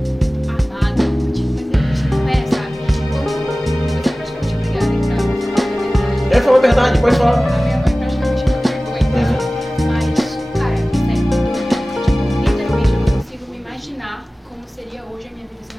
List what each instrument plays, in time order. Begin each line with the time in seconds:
Already playing: fingered electric bass C2, tine electric piano C4 D4 F4 G#4, vibraphone C5
0.05 closed hi-hat
0.21 fingered electric bass D2, kick, closed hi-hat
0.43 closed hi-hat
0.59 muted fingered electric bass stroke, kick, closed hi-hat
0.81 fingered electric bass A#1, kick, closed hi-hat
0.96 fingered electric bass C#2, tine electric piano B3 D#4 E4 G#4, snare, closed hi-hat
1.20 closed hi-hat
1.36 fingered electric bass B1, open hi-hat
1.57 closed hi-hat
1.73 fingered electric bass C2, tine electric piano D3 D#3 A#3, string section C4 A#4 D#5, kick, crash
1.96 snare, closed hi-hat
2.12 tine electric piano G4, closed hi-hat
2.33 kick, snare, closed hi-hat
2.51 snare, closed hi-hat
2.73 closed hi-hat
2.89 fingered electric bass D2, kick, closed hi-hat
3.12 closed hi-hat
3.26 tine electric piano G#4, closed hi-hat
3.48 tine electric piano A#4, closed hi-hat
3.66 fingered electric bass D#2, closed hi-hat
3.88 closed hi-hat
4.04 snare, closed hi-hat
4.26 closed hi-hat
4.42 fingered electric bass A1, closed hi-hat
4.63 closed hi-hat
4.75 tine electric piano G4
4.80 fingered electric bass A#1, tine electric piano G#3 C4 D4 G#4, string section D4 A#4 F5, closed hi-hat
5.03 closed hi-hat
5.18 tine electric piano G4, closed hi-hat
5.41 closed hi-hat
5.55 tine electric piano G#4, snare, closed hi-hat
5.78 tine electric piano G4, closed hi-hat
5.94 fingered electric bass C2, tine electric piano G#4, kick, closed hi-hat
6.17 closed hi-hat
6.33 kick, closed hi-hat
6.53 tine electric piano C5, closed hi-hat
6.70 fingered electric bass D2, tine electric piano D5, kick, closed hi-hat
6.95 kick, closed hi-hat
7.08 fingered electric bass C#2, tine electric piano D#3 E3 B3 C#5, string section C#4 B4 E5, closed hi-hat
7.12 snare
7.29 tine electric piano E5, closed hi-hat
7.46 fingered electric bass B1, tine electric piano D5, open hi-hat
7.70 closed hi-hat
7.85 fingered electric bass C2, tine electric piano C3 A#3 D4, string section D#4 C5 G5, kick, closed hi-hat
8.09 snare, closed hi-hat
8.22 tine electric piano C5, closed hi-hat
8.47 kick, snare, closed hi-hat
8.63 snare, closed hi-hat
8.86 closed hi-hat
9.01 fingered electric bass D2, kick, closed hi-hat
9.24 closed hi-hat
9.39 tine electric piano A#4, closed hi-hat
9.61 closed hi-hat
9.78 fingered electric bass D#2, tine electric piano D#4, closed hi-hat
10.00 closed hi-hat
10.16 snare, closed hi-hat
10.39 closed hi-hat
10.55 fingered electric bass A1, tine electric piano G4, closed hi-hat
10.76 closed hi-hat
10.93 fingered electric bass A#1, tine electric piano G#3 C4 D4, string section F4 D5 G#5, closed hi-hat
11.15 closed hi-hat
11.31 tine electric piano C5, closed hi-hat
11.54 snare, closed hi-hat
11.70 snare, closed hi-hat
11.92 closed hi-hat
11.96 tine electric piano A#4
12.07 fingered electric bass C2, tine electric piano G#3 C4 D4, kick, closed hi-hat
12.30 closed hi-hat
12.46 tine electric piano G#4, kick, closed hi-hat
12.68 fingered electric bass D2, tine electric piano A4, closed hi-hat
12.73 tine electric piano A#4
12.84 fingered electric bass A#1, kick, closed hi-hat
13.07 fingered electric bass C2, kick, closed hi-hat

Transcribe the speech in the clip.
armada ou algo do tipo, mas realmente não é, sabe? Quando eu fui praticamente obrigada a entrar, vou falar aqui a verdade. É, fala a verdade, pode falar. A minha mãe praticamente me obrigou a entrar. Uhum. Mas, cara, sério, mudou a minha vida. Tipo, literalmente eu não consigo me imaginar como seria hoje a minha vida se eu